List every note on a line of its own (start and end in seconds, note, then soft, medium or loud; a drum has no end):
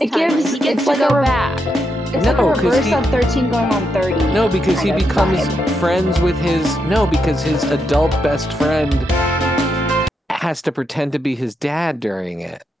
0.29 snare medium
0.45 snare medium
0.61 snare medium
0.78 snare medium
0.93 snare medium
1.10 mid tom loud
1.25 1.68 F1 loud
1.25 2.22 C4 medium
1.25 1.58 C4 medium
1.25 2.22 F4 medium
1.25 1.58 F4 medium
1.25 2.22 A4 medium
1.25 1.59 A4 medium
1.25 2.22 E5 medium
1.25 1.59 E5 medium
1.25 kick loud
1.25 closed hi-hat medium
1.58 closed hi-hat medium
1.66 2.03 C4 medium
1.66 2.04 F4 medium
1.66 2.04 A4 medium
1.66 2.04 E5 medium
1.75 2.17 A1 medium
1.75 snare loud
1.75 closed hi-hat medium
2.06 closed hi-hat medium
2.15 2.22 C4 medium
2.15 2.24 F4 medium
2.15 2.24 A4 medium
2.15 2.25 E5 medium
2.24 2.66 C2 medium
2.24 2.70 C3 medium
2.24 2.66 C4 medium
2.24 2.73 C4 medium
2.24 2.72 G4 medium
2.24 2.66 G4 medium
2.24 2.73 A#4 medium
2.24 2.66 A#4 medium
2.24 2.72 D#5 medium
2.24 2.66 D#5 medium
2.24 kick loud
2.24 closed hi-hat medium
2.55 closed hi-hat medium
2.73 3.00 F1 medium
2.73 3.22 A3 medium
2.73 3.15 D#4 medium
2.73 3.20 F4 medium
2.73 3.22 G4 medium
2.73 3.15 G4 medium
2.73 3.15 A4 medium
2.73 3.22 D#5 medium
2.73 3.16 F5 loud
2.73 snare medium
2.73 closed hi-hat medium
3.04 3.20 A1 medium
3.04 kick loud
3.04 closed hi-hat medium
3.21 3.64 A#1 medium
3.21 3.98 A#2 medium
3.21 4.18 A#3 medium
3.21 3.54 D4 medium
3.21 4.18 F4 medium
3.21 3.54 A4 medium
3.21 3.54 A#4 medium
3.21 3.69 D5 medium
3.21 3.55 F5 medium
3.21 kick loud
3.21 closed hi-hat medium
3.53 closed hi-hat medium
3.61 3.99 D4 medium
3.61 3.99 A4 medium
3.61 4.00 A#4 medium
3.61 4.00 G5 medium
3.70 3.97 A1 medium
3.70 4.00 C5 medium
3.70 4.00 F5 medium
3.70 snare loud
3.70 closed hi-hat medium
4.00 4.18 F1 medium
4.00 4.48 E5 medium
4.00 4.48 A5 medium
4.00 closed hi-hat medium
4.10 4.20 D4 medium
4.10 4.19 A4 medium
4.10 4.20 A#4 medium
4.10 4.20 C5 medium
4.19 4.46 A1 medium
4.19 4.96 A2 medium
4.19 5.16 A3 medium
4.19 5.03 C#4 medium
4.19 5.16 F4 medium
4.19 5.15 G4 medium
4.19 5.04 G4 medium
4.19 5.04 A4 medium
4.19 4.27 C5 medium
4.19 5.04 F5 medium
4.19 kick loud
4.19 closed hi-hat medium
4.25 4.50 C#5 medium
4.51 4.67 C#2 medium
4.51 4.68 C#5 medium
4.51 closed hi-hat medium
4.69 4.95 C2 medium
4.69 4.99 A4 medium
4.69 4.98 D#5 medium
4.69 4.98 F5 medium
4.69 snare medium
4.69 closed hi-hat medium
4.99 5.15 C#2 medium
4.99 5.47 C#5 soft
4.99 5.46 G5 medium
4.99 5.16 A5 medium
4.99 kick medium
4.99 closed hi-hat medium
5.17 5.60 D2 medium
5.17 5.94 D3 medium
5.17 7.10 A3 medium
5.17 5.50 D4 medium
5.17 7.10 D4 medium
5.17 7.10 F4 medium
5.17 5.50 A4 medium
5.17 7.10 C5 medium
5.17 5.50 C5 medium
5.17 5.50 F5 medium
5.17 kick medium
5.17 closed hi-hat medium
5.50 closed hi-hat medium
5.57 5.95 D4 medium
5.57 5.95 A4 medium
5.57 5.95 C5 medium
5.57 5.96 F5 medium
5.67 5.93 F2 medium
5.67 snare medium
5.67 closed hi-hat medium
5.83 snare soft
5.98 6.14 E2 medium
5.98 closed hi-hat medium
6.06 6.75 D4 medium
6.06 6.75 A4 medium
6.06 6.75 C5 medium
6.06 6.12 E5 medium
6.13 6.57 D2 medium
6.13 6.50 F5 medium
6.13 kick loud
6.13 closed hi-hat medium
6.47 6.64 G5 medium
6.47 6.64 C6 medium
6.47 closed hi-hat medium
6.65 7.07 C2 medium
6.65 6.95 A5 medium
6.65 6.95 D6 medium
6.65 snare medium
6.65 closed hi-hat medium
6.96 7.43 E5 soft
6.96 7.43 A5 medium
6.96 kick medium
6.96 closed hi-hat medium
7.14 7.55 C2 medium
7.14 7.90 C3 medium
7.14 8.10 A#3 medium
7.14 7.22 D#4 soft
7.14 7.46 E4 medium
7.14 8.10 G4 medium
7.14 7.46 A#4 medium
7.14 8.10 C5 medium
7.14 7.46 C5 medium
7.14 7.46 G5 medium
7.14 kick loud
7.14 closed hi-hat medium
7.20 8.11 E4 medium
7.45 snare soft
7.45 closed hi-hat medium
7.53 7.58 D#4 medium
7.53 7.91 A#4 medium
7.53 7.91 C5 medium
7.53 7.92 D5 medium
7.59 7.94 E4 medium
7.59 snare loud
7.59 closed hi-hat medium
7.63 7.89 D2 medium
7.78 snare soft
7.93 8.12 C2 medium
7.93 8.11 A5 medium
7.93 kick medium
7.93 closed hi-hat medium
8.03 8.10 E4 medium
8.03 8.12 A#4 medium
8.03 8.12 C5 medium
8.03 8.12 E5 medium
8.12 8.53 A1 medium
8.12 8.88 A2 medium
8.12 9.08 A3 medium
8.12 8.95 E4 medium
8.12 9.08 E4 medium
8.12 9.08 G4 medium
8.12 8.95 A4 medium
8.12 8.95 C#5 medium
8.12 8.60 C#5 medium
8.12 8.96 G5 medium
8.12 kick medium
8.12 closed hi-hat medium
8.42 closed hi-hat medium
8.60 8.87 D#1 medium
8.60 8.90 E5 soft
8.60 9.06 E5 medium
8.60 8.89 A5 medium
8.60 snare medium
8.60 closed hi-hat medium
8.91 9.07 E1 medium
8.91 9.38 A4 medium
8.91 9.38 E5 medium
8.91 kick medium
8.91 closed hi-hat medium
9.09 9.51 F1 medium
9.09 10.05 A3 medium
9.09 10.05 C4 medium
9.09 9.84 C4 medium
9.09 9.39 C4 medium
9.09 10.05 F4 medium
9.09 9.84 F4 medium
9.09 9.39 F4 medium
9.09 9.38 A4 loud
9.09 9.84 A4 medium
9.09 10.05 C5 medium
9.09 9.18 E5 medium
9.09 kick loud
9.09 crash medium
9.09 tambourine medium
9.17 9.88 F5 medium
9.40 10.03 C4 medium
9.40 10.03 F4 medium
9.40 9.86 A4 medium
9.40 snare soft
9.40 closed hi-hat medium
9.40 tambourine soft
9.58 10.00 A1 medium
9.58 snare loud
9.58 clap loud
9.58 closed hi-hat medium
9.58 tambourine loud
9.73 snare soft
9.89 10.06 C5 loud
9.89 clap medium
9.89 closed hi-hat medium
9.89 tambourine medium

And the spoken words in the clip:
past It timeline. gives- he gets it's to like a go re- back. It's like a reverse he- of thirteen going on thirty. No, because he becomes vibe. friends with his no, because his adult best friend has to pretend to be his dad during it.